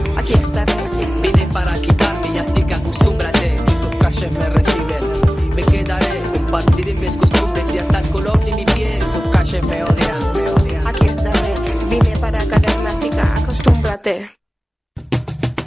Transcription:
Already playing: A1
0.06 finger snap, kick, shekere
0.19 E4
0.30 A1, muted conga, low conga, shekere
0.43 D4, shekere
0.54 A1, kick, high conga, low conga, shekere
0.68 A3, muted conga
0.78 A3, shekere
0.92 A1, high conga, low conga, shekere
1.02 D4, finger snap, kick, shekere
1.17 shekere
1.26 E1 G4, shekere
1.40 A3, muted conga, high conga, shekere
1.51 kick, shekere
1.64 A1 E4, shekere
1.75 A4, kick, high conga, shekere
1.88 A1 G3, muted conga, high conga, shekere
1.99 finger snap, kick, low conga, shekere
2.12 A3, shekere
2.23 A1 E4, muted conga, shekere
2.37 C4, shekere
2.47 A1, kick, high conga, low conga, shekere
2.61 A3, muted conga
2.72 A3, shekere
2.85 A1, high conga, low conga, shekere
2.95 D4, finger snap, kick, muted conga, shekere
3.10 shekere
3.20 E1 G4, shekere
3.34 A3, muted conga, high conga, shekere
3.44 kick, shekere
3.58 A1 E4, high conga, shekere
3.68 kick, low conga, shekere
3.82 A1 D4, muted conga, shekere
3.92 finger snap, kick, shekere
4.06 A3
4.17 A1 A3, muted conga, low conga, shekere
4.31 shekere
4.40 A1 D4, kick, high conga, low conga, shekere
4.55 muted conga
4.65 G4, shekere
4.78 A1 A3, high conga, low conga, shekere
4.89 finger snap, kick, shekere
5.03 E4, shekere
5.13 E1, shekere
5.27 D4, muted conga, high conga, shekere
5.37 kick, shekere
5.51 A1 A3, shekere
5.61 A3, kick, high conga, shekere
5.75 A1, muted conga, high conga, shekere
5.86 D4, finger snap, kick, low conga, shekere
6.00 shekere
6.10 A1 G4, muted conga, shekere
6.24 A3, shekere
6.34 A1, kick, high conga, low conga, shekere
6.48 E4, muted conga
6.59 shekere
6.72 A1 D4, high conga, low conga, shekere
6.83 finger snap, kick, muted conga, shekere
6.97 A3, shekere
7.07 E1 A3, shekere
7.20 muted conga, high conga, shekere
7.31 D4, kick, shekere
7.45 A1, high conga, shekere
7.55 G4, kick, low conga, shekere
7.69 A1 A3, muted conga, shekere
7.79 finger snap, kick, shekere
7.93 E4
8.03 A1, muted conga, low conga, shekere
8.17 D4, shekere
8.28 A1, kick, high conga, low conga, shekere
8.41 A3, muted conga, shekere
8.52 A3, shekere
8.65 A1, high conga, low conga, shekere
8.76 D4, finger snap, kick, muted conga, shekere
8.90 shekere
9.00 E1 G4, shekere
9.14 A3, muted conga, high conga, shekere
9.24 kick, shekere
9.38 A1 E4, shekere
9.48 kick, high conga, shekere
9.63 A2 C4, muted conga, high conga, shekere
9.73 G3, finger snap, high tom, low conga, shekere
9.87 A4, finger snap, high tom, low conga, shekere
9.97 E1 D4, mid tom, muted conga, shekere
10.11 mid tom, shekere
10.21 A1 C5, kick, closed hi-hat, high conga, low conga, shekere
10.35 A3, muted conga
10.46 A3 D5, shekere
10.59 A1, closed hi-hat, mid tom, high conga, low conga, shekere
10.69 D4, finger snap, kick, closed hi-hat, muted conga, shekere
10.84 shekere
10.94 E1 G4 C5, shekere
11.07 A3, closed hi-hat, muted conga, high conga, shekere
11.18 E5, kick, closed hi-hat, mid tom, shekere
11.32 A1 E4, high conga, shekere
11.41 E5, kick, low conga, shekere
11.56 A1 D4, closed hi-hat, muted conga, shekere
11.66 D5, finger snap, kick, closed hi-hat, shekere
11.80 A3, closed hi-hat
11.91 A1 A3, muted conga, low conga, shekere
12.05 closed hi-hat, shekere
12.14 A1 D4 C5, kick, closed hi-hat, high conga, low conga, shekere
12.28 muted conga
12.39 G4, shekere
12.53 A1 A3, closed hi-hat, mid tom, high conga, low conga, shekere
12.63 finger snap, kick, closed hi-hat, muted conga, shekere
12.78 E4, shekere
12.88 E1, shekere
13.01 D4, closed hi-hat, muted conga, high conga, shekere
13.12 kick, closed hi-hat, mid tom, shekere
13.26 A1 A3, shekere
13.36 A3, kick, high conga, shekere
13.50 A1, closed hi-hat, muted conga, high conga, shekere
13.59 D4, finger snap, kick, closed hi-hat, low conga, shekere
13.75 closed hi-hat, shekere
13.84 A1 G4, muted conga, shekere

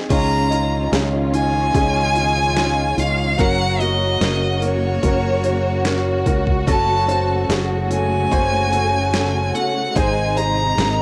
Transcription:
Already playing: C4 D#4 F4 G#4 A#4
0.09 C#2 C#3 D#3 C#4 D#4 F4 G#4 D#5 A#5, kick, open hi-hat, crash
0.50 C#4 D#4 F4 G#4 D#5, open hi-hat
0.92 C#2 C#4 D#4 G#4, snare, open hi-hat
1.33 C#4 D#4 F4 G#5, open hi-hat
1.73 C#2 C#4 D#4 F4 G#4, kick, open hi-hat
1.78 D#5
2.15 C#4 D#4 F4, open hi-hat
2.56 C#4 D#4 F4, snare, open hi-hat
2.98 C#2 C#4 D#4 F4 F5, open hi-hat
3.38 F#1 C#3 F#3 A#3 C#4 F#4 A#4 C#5 F#5, kick, open hi-hat
3.79 C#4 F#4 A#4 C#5 D#5, open hi-hat
4.20 F#1 C#4 F#4 A#4, snare, open hi-hat
4.62 C#4 F#4 A#4 C#5, open hi-hat
5.01 F#1 C#4 F#4 A#4, kick, open hi-hat
5.07 C#5
5.44 C#4 F#4 C#5, open hi-hat
5.85 C#4 F#4 A#4, snare, open hi-hat
6.26 C#2 C#4 F#4 A#4, kick, open hi-hat
6.47 kick
6.67 F#1 C#3 F#3 A3 C#4 F#4 A4 C#5 A5, kick, open hi-hat
7.08 C#4 F#4 A4 C5 C#5, open hi-hat
7.49 F#1 C#4 F#4 G#4, snare, open hi-hat
7.90 C#4 F#4 A4 G#5, open hi-hat
8.30 F#1 C#4 F#4 C5, kick, open hi-hat
8.34 A4 C#5
8.72 C#4 F#4 A4, open hi-hat
9.13 C#4 F#4 A4, snare, open hi-hat
9.54 C#4 F#4 A4 F#5, open hi-hat
9.95 G#1 G#2 C3 G#3 C4 D#4 G#4 C5 G#5, kick, open hi-hat
10.36 D#4 G#4 C5 A#5, open hi-hat
10.77 G#1 D#4 G#4 A#4, snare, open hi-hat

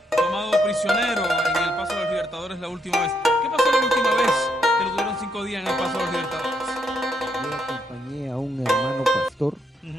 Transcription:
Already playing: F3
0.12 D#5
0.18 C5
0.53 D#5
0.89 F5
0.94 F5
1.02 F5
1.08 F5
1.16 F5
1.24 F5
1.30 F5
1.38 F5
1.45 F5
1.55 F3 F5
1.90 D#5
2.93 G4
3.25 A#4
3.59 C5
3.65 C5
3.73 C5
3.82 C5
3.91 C5
3.97 C5
4.04 C5
4.11 C5
4.18 C5
4.24 C3 C5
4.63 A#4
4.98 G4
5.66 C3 C4
5.78 C4
5.85 C4
5.95 C4
5.99 C4
6.07 C4
6.14 C4
6.24 C4
6.31 C4
6.39 C4
6.44 C4
6.52 C4
6.60 C4
6.68 C4
6.76 C4
6.83 C4
6.87 C4
6.96 C4
7.02 C4
7.12 C4
7.21 C4
7.27 C4
7.34 C4
7.44 C4
7.52 C4
7.59 C4
7.68 C4
8.66 C3 C5
9.06 C5

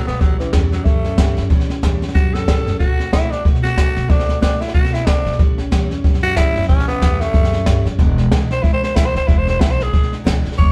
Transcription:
0.06 B2 A3 B3 C4 F#4, snare
0.19 A1 A2 E3 F#3 G3 C#4 E4, kick, snare
0.39 E3 G3 C#4 E4, snare
0.53 E2 A2 E3 G3 C#4 E4, kick, snare, hi-hat pedal
0.71 F#3 G3 C#4 E4, snare
0.85 F#2 E3 G3 A3 C#4 E4, kick, snare
1.04 G3 C#4 E4, snare
1.18 G2 A2 E3 G3 C#4 E4, kick, snare, hi-hat pedal
1.37 F#2 G3 C#4 E4, snare
1.50 A1 A2 E3 G3 C#4 E4, kick, snare
1.60 snare
1.69 G3 C#4 E4, snare
1.82 E2 A2 E3 G3 C#4 E4, kick, snare, hi-hat pedal
2.01 G3 C#4 E4, snare
2.08 snare
2.14 F#2 E3 G3 C#4 E4 F#4, kick, snare
2.33 G3 C#4 E4 A4, snare
2.46 G2 A2 E3 G3 C#4 E4, kick, snare, hi-hat pedal
2.65 F#2 G3 C#4 E4, snare
2.79 D2 D3 A3 C4 F#4, kick, snare
2.97 A3 C4 F#4, snare
3.11 A2 D3 A3 C4 E4 F#4, kick, snare, hi-hat pedal
3.29 A3 C4 D4 F#4, snare
3.44 B2 D3 A3 C4 F#4, kick, snare
3.55 snare
3.62 A3 C4 F#4, snare
3.76 C3 D3 A3 C4 F#4, kick, snare, hi-hat pedal
3.95 B2 A3 C4 F#4, snare
4.08 D2 D3 A3 C4 D4 F#4, kick, snare
4.19 snare
4.27 A3 C4 F#4, snare
4.40 A2 D3 A3 C4 D4 F#4, kick, snare, hi-hat pedal
4.60 A3 C4 E4 F#4, snare
4.68 snare
4.73 B2 D3 A3 C4 F#4, kick, snare
4.85 snare
4.93 A3 C4 E4 F#4, snare
5.06 C3 D3 A3 C4 D4 F#4, kick, snare, hi-hat pedal
5.25 B2 A3 C4 F#4, snare
5.33 snare
5.38 A1 A2 E3 G3 C#4 E4, kick, snare
5.58 G3 C#4 E4, snare
5.71 E2 A2 E3 G3 C#4 E4, kick, snare, hi-hat pedal
5.89 G3 C#4 E4, snare
6.04 F#2 E3 G3 C#4 E4, kick, snare
6.14 snare
6.22 G3 C#4 E4 F#4, snare
6.36 G2 A2 E3 G3 C#4 E4, kick, snare, hi-hat pedal
6.56 F#2 G3 C#4, snare
6.63 snare
6.68 A1 A2 E3 G3 C#4 E4, kick, snare
6.79 snare
6.88 G3 B3 C#4 E4, snare
7.01 E2 A2 E3 G3 C#4 E4, kick, snare, hi-hat pedal
7.20 G3 A3 C#4 E4, snare
7.33 F#2 E3 G3 C#4 E4, kick, snare
7.44 snare
7.53 G3 C#4 E4, snare
7.66 G2 A2 E3 G3 C#4 E4, kick, snare, hi-hat pedal
7.85 F#2 G3 C#4 E4, snare
7.99 E1 E2 B2 E3 G#3 D4 E4, kick, snare
8.18 E3 G#3 D4 E4, snare
8.31 E2 B2 E3 G#3 D4 E4, kick, snare, hi-hat pedal
8.50 E3 G#3 D4 E4 C5, snare
8.62 C#2 E3 G#3 D4 E4, kick, snare
8.73 C5
8.82 E3 G#3 D4 E4 C5, snare
8.94 D2 E2 B2 E3 G#3 D4 E4, kick, snare, hi-hat pedal
9.06 C5
9.13 C#2 E3 G#3 D4 E4 C5, snare
9.27 E1 E2 B2 E3 G#3 D4 E4, kick, snare
9.38 C5
9.46 E3 G#3 D4 E4, snare
9.50 C5
9.59 B1 E2 B2 E3 G#3 D4 E4, kick, snare, hi-hat pedal
9.71 C5
9.77 E3 G#3 D4 E4, snare
9.83 G#4
9.92 C#2 E3 G#3 D4 E4, kick, snare
10.03 snare
10.11 E3 G#3 D4 E4, snare
10.24 D2 E2 B2 E3 G#3 D4 E4, kick, snare, hi-hat pedal
10.44 C#2 E3 G#3 D4 E4, snare
10.52 snare
10.57 E1 E2 B2 E3 G#3 D4 E4 C#5, kick, snare

